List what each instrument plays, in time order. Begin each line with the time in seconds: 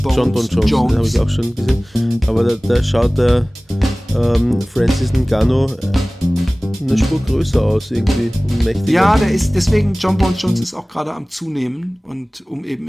0.09 muted fingered electric bass stroke, kick, closed hi-hat
0.23 fingered electric bass G2, closed hi-hat
0.36 closed hi-hat
0.50 fingered electric bass F2, closed hi-hat
0.62 fingered electric bass D2, kick, closed hi-hat
0.89 fingered electric bass G1, kick, closed hi-hat
1.04 closed hi-hat
1.16 fingered electric bass G1, kick, closed hi-hat
1.43 closed hi-hat
1.57 fingered electric bass G2, closed hi-hat
1.68 kick, closed hi-hat
1.95 fingered electric bass A#2, closed hi-hat
2.11 closed hi-hat
2.22 muted fingered electric bass stroke, kick, closed hi-hat
2.36 fingered electric bass G2, closed hi-hat
2.49 closed hi-hat
2.64 fingered electric bass G2, closed hi-hat
2.75 fingered electric bass G1, kick, closed hi-hat
3.02 fingered electric bass G1, kick, closed hi-hat
3.17 closed hi-hat
3.28 kick, closed hi-hat
3.55 closed hi-hat
3.69 fingered electric bass G2, closed hi-hat
3.82 kick, snare
3.96 closed hi-hat
4.09 fingered electric bass G1, closed hi-hat
4.23 closed hi-hat
4.35 muted fingered electric bass stroke, kick, closed hi-hat
4.51 fingered electric bass G2
4.61 closed hi-hat
4.75 fingered electric bass A#1, closed hi-hat
4.88 fingered electric bass G1, kick, snare
5.03 closed hi-hat
5.15 fingered electric bass F#1, kick, closed hi-hat
5.29 closed hi-hat
5.41 fingered electric bass G1, kick, closed hi-hat
5.68 closed hi-hat
5.82 fingered electric bass G2, closed hi-hat
5.94 kick, snare
6.10 closed hi-hat
6.21 fingered electric bass F2, closed hi-hat
6.36 snare, closed hi-hat
6.48 muted fingered electric bass stroke, kick, closed hi-hat
6.62 fingered electric bass G2, closed hi-hat
6.74 closed hi-hat
6.88 fingered electric bass A2, closed hi-hat
7.00 fingered electric bass C2, kick, snare
7.15 closed hi-hat
7.27 fingered electric bass F#1, kick, closed hi-hat
7.41 closed hi-hat
7.53 fingered electric bass G1, kick, closed hi-hat
7.70 closed hi-hat
7.80 closed hi-hat
7.95 fingered electric bass G2, closed hi-hat
8.07 kick, snare
8.22 closed hi-hat
8.33 fingered electric bass G1, closed hi-hat
8.49 snare, closed hi-hat
8.60 muted fingered electric bass stroke, kick, closed hi-hat
8.75 fingered electric bass G2, closed hi-hat
8.87 closed hi-hat
9.01 fingered electric bass F2, closed hi-hat
9.14 fingered electric bass D2, kick, snare
9.41 fingered electric bass G1, kick, closed hi-hat
9.56 closed hi-hat
9.67 fingered electric bass G1, kick, closed hi-hat
9.95 closed hi-hat
10.07 fingered electric bass G2, closed hi-hat
10.20 kick, snare
10.46 fingered electric bass A#2, closed hi-hat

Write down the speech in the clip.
Bones John Bon Jones, den habe ich auch schon gesehen. Aber da, da schaut der ähm, Francis Ngannou äh, eine Spur größer aus irgendwie mächtiger. Ja, der ist deswegen John Bones Jones ist auch gerade am zunehmen und um eben